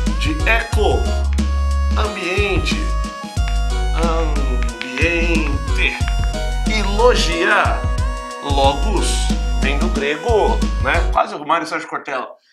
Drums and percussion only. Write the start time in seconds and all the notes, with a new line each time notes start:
0.06 snare, closed hi-hat
0.25 kick
0.39 kick, closed hi-hat
0.72 kick, closed hi-hat
0.91 kick
1.05 snare, closed hi-hat
1.24 closed hi-hat
1.38 snare, closed hi-hat
1.71 closed hi-hat
1.91 snare
2.05 closed hi-hat
2.23 closed hi-hat
2.37 kick, closed hi-hat
2.56 kick
2.71 snare, open hi-hat
2.90 closed hi-hat
3.04 snare, closed hi-hat
3.23 snare
3.37 kick, closed hi-hat
3.56 closed hi-hat
3.70 closed hi-hat
4.03 snare, closed hi-hat
4.36 snare, closed hi-hat
4.69 closed hi-hat
5.01 kick, closed hi-hat
5.21 snare
5.35 snare, closed hi-hat
5.53 kick
5.67 kick, closed hi-hat
6.00 kick, closed hi-hat
6.19 kick
6.33 snare, closed hi-hat
6.52 closed hi-hat
6.66 snare, closed hi-hat
6.99 closed hi-hat
7.18 snare
7.32 closed hi-hat
7.51 closed hi-hat
7.65 kick, closed hi-hat
7.84 kick
7.98 kick, closed hi-hat
8.17 closed hi-hat
8.31 closed hi-hat
8.50 kick, closed hi-hat
8.64 kick, closed hi-hat
8.83 closed hi-hat
8.97 closed hi-hat
9.29 snare, closed hi-hat
9.62 snare, closed hi-hat
9.81 snare, closed hi-hat
9.95 snare, closed hi-hat
10.28 kick, closed hi-hat
10.48 snare
10.62 snare, closed hi-hat
10.80 kick
10.94 kick, closed hi-hat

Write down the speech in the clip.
de eco, ambiente, ambiente. E logia, logos, vem do grego, né? Quase o Mário Sérgio Cortella.